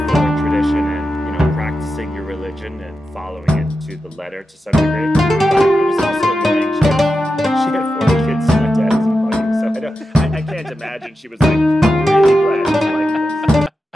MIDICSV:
0, 0, Header, 1, 7, 480
1, 0, Start_track
1, 0, Tempo, 834492
1, 83, Time_signature, 4, 2, 24, 8
1, 7858, End_track
2, 0, Start_track
2, 0, Title_t, "Oud"
2, 0, Program_c, 0, 24
2, 48, Note_on_c, 0, 60, 60
2, 85, Note_off_c, 0, 60, 0
2, 87, Note_on_c, 0, 62, 70
2, 1502, Note_off_c, 0, 62, 0
2, 2748, Note_on_c, 0, 63, 89
2, 2983, Note_off_c, 0, 63, 0
2, 2985, Note_on_c, 0, 65, 98
2, 3047, Note_off_c, 0, 65, 0
2, 3049, Note_on_c, 0, 69, 72
2, 3081, Note_off_c, 0, 69, 0
2, 3107, Note_on_c, 0, 67, 96
2, 3162, Note_off_c, 0, 67, 0
2, 3169, Note_on_c, 0, 67, 66
2, 3207, Note_off_c, 0, 67, 0
2, 3224, Note_on_c, 0, 65, 83
2, 3461, Note_off_c, 0, 65, 0
2, 3467, Note_on_c, 0, 63, 82
2, 3579, Note_off_c, 0, 63, 0
2, 3582, Note_on_c, 0, 65, 88
2, 3696, Note_off_c, 0, 65, 0
2, 3708, Note_on_c, 0, 63, 86
2, 3935, Note_off_c, 0, 63, 0
2, 3938, Note_on_c, 0, 62, 97
2, 3972, Note_off_c, 0, 62, 0
2, 3975, Note_on_c, 0, 60, 75
2, 4010, Note_off_c, 0, 60, 0
2, 4020, Note_on_c, 0, 62, 100
2, 4241, Note_off_c, 0, 62, 0
2, 4248, Note_on_c, 0, 62, 63
2, 4282, Note_on_c, 0, 60, 77
2, 4286, Note_off_c, 0, 62, 0
2, 4604, Note_off_c, 0, 60, 0
2, 4607, Note_on_c, 0, 57, 57
2, 4646, Note_off_c, 0, 57, 0
2, 4655, Note_on_c, 0, 58, 82
2, 4896, Note_off_c, 0, 58, 0
2, 4898, Note_on_c, 0, 57, 69
2, 5589, Note_off_c, 0, 57, 0
2, 6578, Note_on_c, 0, 63, 91
2, 6800, Note_off_c, 0, 63, 0
2, 6802, Note_on_c, 0, 65, 95
2, 6915, Note_off_c, 0, 65, 0
2, 6940, Note_on_c, 0, 67, 95
2, 7056, Note_off_c, 0, 67, 0
2, 7064, Note_on_c, 0, 65, 86
2, 7278, Note_off_c, 0, 65, 0
2, 7291, Note_on_c, 0, 63, 86
2, 7326, Note_off_c, 0, 63, 0
2, 7328, Note_on_c, 0, 62, 74
2, 7366, Note_off_c, 0, 62, 0
2, 7370, Note_on_c, 0, 63, 81
2, 7777, Note_off_c, 0, 63, 0
2, 7788, Note_on_c, 0, 62, 77
2, 7816, Note_off_c, 0, 62, 0
2, 7830, Note_on_c, 0, 62, 52
2, 7858, Note_off_c, 0, 62, 0
2, 7858, End_track
3, 0, Start_track
3, 0, Title_t, "Clarinet"
3, 0, Program_c, 1, 71
3, 0, Note_on_c, 1, 63, 76
3, 76, Note_on_c, 1, 62, 68
3, 85, Note_off_c, 1, 63, 0
3, 1520, Note_off_c, 1, 62, 0
3, 2718, Note_on_c, 1, 63, 76
3, 2969, Note_on_c, 1, 65, 87
3, 2978, Note_off_c, 1, 63, 0
3, 3079, Note_on_c, 1, 67, 85
3, 3088, Note_off_c, 1, 65, 0
3, 3199, Note_on_c, 1, 65, 85
3, 3208, Note_off_c, 1, 67, 0
3, 3439, Note_on_c, 1, 63, 84
3, 3447, Note_off_c, 1, 65, 0
3, 3560, Note_off_c, 1, 63, 0
3, 3563, Note_on_c, 1, 65, 83
3, 3916, Note_on_c, 1, 62, 81
3, 3924, Note_off_c, 1, 65, 0
3, 4001, Note_off_c, 1, 62, 0
3, 4008, Note_on_c, 1, 62, 73
3, 4292, Note_on_c, 1, 60, 84
3, 4301, Note_off_c, 1, 62, 0
3, 4649, Note_on_c, 1, 58, 69
3, 4658, Note_off_c, 1, 60, 0
3, 4901, Note_on_c, 1, 57, 56
3, 4909, Note_off_c, 1, 58, 0
3, 4941, Note_on_c, 1, 58, 58
3, 4949, Note_off_c, 1, 57, 0
3, 4987, Note_on_c, 1, 57, 58
3, 4996, Note_off_c, 1, 58, 0
3, 5029, Note_on_c, 1, 58, 56
3, 5037, Note_off_c, 1, 57, 0
3, 5067, Note_on_c, 1, 57, 55
3, 5076, Note_off_c, 1, 58, 0
3, 5119, Note_on_c, 1, 58, 55
3, 5128, Note_off_c, 1, 57, 0
3, 5166, Note_on_c, 1, 57, 55
3, 5175, Note_off_c, 1, 58, 0
3, 5209, Note_on_c, 1, 58, 54
3, 5218, Note_off_c, 1, 57, 0
3, 5260, Note_on_c, 1, 57, 54
3, 5269, Note_off_c, 1, 58, 0
3, 5309, Note_on_c, 1, 58, 58
3, 5318, Note_off_c, 1, 57, 0
3, 5346, Note_on_c, 1, 57, 72
3, 5354, Note_off_c, 1, 58, 0
3, 5604, Note_off_c, 1, 57, 0
3, 6558, Note_on_c, 1, 63, 74
3, 6602, Note_on_c, 1, 65, 57
3, 6610, Note_off_c, 1, 63, 0
3, 6644, Note_on_c, 1, 63, 68
3, 6652, Note_off_c, 1, 65, 0
3, 6799, Note_off_c, 1, 63, 0
3, 6802, Note_on_c, 1, 65, 87
3, 6911, Note_on_c, 1, 67, 83
3, 6920, Note_off_c, 1, 65, 0
3, 7042, Note_on_c, 1, 65, 79
3, 7050, Note_off_c, 1, 67, 0
3, 7291, Note_on_c, 1, 63, 76
3, 7300, Note_off_c, 1, 65, 0
3, 7359, Note_off_c, 1, 63, 0
3, 7362, Note_on_c, 1, 63, 80
3, 7761, Note_on_c, 1, 62, 79
3, 7770, Note_off_c, 1, 63, 0
3, 7858, Note_off_c, 1, 62, 0
3, 7858, End_track
4, 0, Start_track
4, 0, Title_t, "Cello"
4, 0, Program_c, 2, 42
4, 0, Note_on_c, 2, 38, 72
4, 2055, Note_off_c, 2, 38, 0
4, 7858, End_track
5, 0, Start_track
5, 0, Title_t, "Darbuka"
5, 77, Note_on_c, 9, 64, 85
5, 135, Note_off_c, 9, 64, 0
5, 327, Note_on_c, 9, 62, 26
5, 384, Note_off_c, 9, 62, 0
5, 446, Note_on_c, 9, 62, 24
5, 503, Note_off_c, 9, 62, 0
5, 802, Note_on_c, 9, 64, 89
5, 860, Note_off_c, 9, 64, 0
5, 2002, Note_on_c, 9, 64, 89
5, 2060, Note_off_c, 9, 64, 0
5, 2242, Note_on_c, 9, 62, 26
5, 2299, Note_off_c, 9, 62, 0
5, 2365, Note_on_c, 9, 62, 25
5, 2422, Note_off_c, 9, 62, 0
5, 2722, Note_on_c, 9, 64, 92
5, 2779, Note_off_c, 9, 64, 0
5, 2962, Note_on_c, 9, 64, 95
5, 3020, Note_off_c, 9, 64, 0
5, 3203, Note_on_c, 9, 63, 63
5, 3260, Note_off_c, 9, 63, 0
5, 3441, Note_on_c, 9, 63, 59
5, 3499, Note_off_c, 9, 63, 0
5, 3920, Note_on_c, 9, 64, 118
5, 3978, Note_off_c, 9, 64, 0
5, 4157, Note_on_c, 9, 62, 24
5, 4215, Note_off_c, 9, 62, 0
5, 4279, Note_on_c, 9, 62, 28
5, 4337, Note_off_c, 9, 62, 0
5, 4642, Note_on_c, 9, 64, 101
5, 4699, Note_off_c, 9, 64, 0
5, 4880, Note_on_c, 9, 64, 100
5, 4938, Note_off_c, 9, 64, 0
5, 5123, Note_on_c, 9, 63, 68
5, 5180, Note_off_c, 9, 63, 0
5, 5361, Note_on_c, 9, 63, 64
5, 5418, Note_off_c, 9, 63, 0
5, 5838, Note_on_c, 9, 64, 104
5, 5895, Note_off_c, 9, 64, 0
5, 6082, Note_on_c, 9, 62, 25
5, 6140, Note_off_c, 9, 62, 0
5, 6204, Note_on_c, 9, 62, 25
5, 6262, Note_off_c, 9, 62, 0
5, 6560, Note_on_c, 9, 64, 95
5, 6618, Note_off_c, 9, 64, 0
5, 6799, Note_on_c, 9, 64, 95
5, 6856, Note_off_c, 9, 64, 0
5, 7037, Note_on_c, 9, 63, 72
5, 7095, Note_off_c, 9, 63, 0
5, 7276, Note_on_c, 9, 63, 70
5, 7334, Note_off_c, 9, 63, 0
5, 7755, Note_on_c, 9, 64, 104
5, 7813, Note_off_c, 9, 64, 0
5, 7858, End_track
6, 0, Start_track
6, 0, Title_t, "Frame drum"
6, 82, Note_on_c, 9, 64, 76
6, 140, Note_off_c, 9, 64, 0
6, 806, Note_on_c, 9, 64, 89
6, 864, Note_off_c, 9, 64, 0
6, 2005, Note_on_c, 9, 64, 78
6, 2063, Note_off_c, 9, 64, 0
6, 2729, Note_on_c, 9, 64, 91
6, 2787, Note_off_c, 9, 64, 0
6, 2969, Note_on_c, 9, 64, 83
6, 3026, Note_off_c, 9, 64, 0
6, 3203, Note_on_c, 9, 64, 74
6, 3261, Note_off_c, 9, 64, 0
6, 3447, Note_on_c, 9, 64, 71
6, 3505, Note_off_c, 9, 64, 0
6, 3928, Note_on_c, 9, 64, 78
6, 3985, Note_off_c, 9, 64, 0
6, 4643, Note_on_c, 9, 64, 88
6, 4701, Note_off_c, 9, 64, 0
6, 4884, Note_on_c, 9, 64, 90
6, 4942, Note_off_c, 9, 64, 0
6, 5125, Note_on_c, 9, 64, 70
6, 5183, Note_off_c, 9, 64, 0
6, 5371, Note_on_c, 9, 64, 72
6, 5428, Note_off_c, 9, 64, 0
6, 5845, Note_on_c, 9, 64, 95
6, 5902, Note_off_c, 9, 64, 0
6, 6568, Note_on_c, 9, 64, 97
6, 6625, Note_off_c, 9, 64, 0
6, 6811, Note_on_c, 9, 64, 95
6, 6868, Note_off_c, 9, 64, 0
6, 7047, Note_on_c, 9, 64, 75
6, 7105, Note_off_c, 9, 64, 0
6, 7288, Note_on_c, 9, 64, 76
6, 7345, Note_off_c, 9, 64, 0
6, 7760, Note_on_c, 9, 64, 95
6, 7817, Note_off_c, 9, 64, 0
6, 7858, End_track
7, 0, Start_track
7, 0, Title_t, "Riq"
7, 2007, Note_on_c, 9, 54, 66
7, 2065, Note_off_c, 9, 54, 0
7, 2129, Note_on_c, 9, 54, 17
7, 2187, Note_off_c, 9, 54, 0
7, 2245, Note_on_c, 9, 54, 17
7, 2303, Note_off_c, 9, 54, 0
7, 2366, Note_on_c, 9, 54, 18
7, 2423, Note_off_c, 9, 54, 0
7, 2722, Note_on_c, 9, 54, 68
7, 2779, Note_off_c, 9, 54, 0
7, 2961, Note_on_c, 9, 54, 63
7, 3018, Note_off_c, 9, 54, 0
7, 3206, Note_on_c, 9, 54, 51
7, 3263, Note_off_c, 9, 54, 0
7, 3445, Note_on_c, 9, 54, 51
7, 3502, Note_off_c, 9, 54, 0
7, 3685, Note_on_c, 9, 54, 19
7, 3743, Note_off_c, 9, 54, 0
7, 3805, Note_on_c, 9, 54, 22
7, 3863, Note_off_c, 9, 54, 0
7, 3927, Note_on_c, 9, 54, 64
7, 3985, Note_off_c, 9, 54, 0
7, 4048, Note_on_c, 9, 54, 18
7, 4105, Note_off_c, 9, 54, 0
7, 4170, Note_on_c, 9, 54, 21
7, 4227, Note_off_c, 9, 54, 0
7, 4290, Note_on_c, 9, 54, 20
7, 4348, Note_off_c, 9, 54, 0
7, 4648, Note_on_c, 9, 54, 67
7, 4705, Note_off_c, 9, 54, 0
7, 4886, Note_on_c, 9, 54, 65
7, 4944, Note_off_c, 9, 54, 0
7, 5126, Note_on_c, 9, 54, 51
7, 5184, Note_off_c, 9, 54, 0
7, 5365, Note_on_c, 9, 54, 54
7, 5422, Note_off_c, 9, 54, 0
7, 5604, Note_on_c, 9, 54, 19
7, 5661, Note_off_c, 9, 54, 0
7, 5728, Note_on_c, 9, 54, 21
7, 5786, Note_off_c, 9, 54, 0
7, 5843, Note_on_c, 9, 54, 71
7, 5901, Note_off_c, 9, 54, 0
7, 5967, Note_on_c, 9, 54, 18
7, 6024, Note_off_c, 9, 54, 0
7, 6086, Note_on_c, 9, 54, 20
7, 6144, Note_off_c, 9, 54, 0
7, 6207, Note_on_c, 9, 54, 19
7, 6265, Note_off_c, 9, 54, 0
7, 6567, Note_on_c, 9, 54, 71
7, 6624, Note_off_c, 9, 54, 0
7, 6806, Note_on_c, 9, 54, 65
7, 6864, Note_off_c, 9, 54, 0
7, 7049, Note_on_c, 9, 54, 43
7, 7107, Note_off_c, 9, 54, 0
7, 7284, Note_on_c, 9, 54, 46
7, 7341, Note_off_c, 9, 54, 0
7, 7526, Note_on_c, 9, 54, 17
7, 7584, Note_off_c, 9, 54, 0
7, 7646, Note_on_c, 9, 54, 19
7, 7704, Note_off_c, 9, 54, 0
7, 7761, Note_on_c, 9, 54, 75
7, 7818, Note_off_c, 9, 54, 0
7, 7858, End_track
0, 0, End_of_file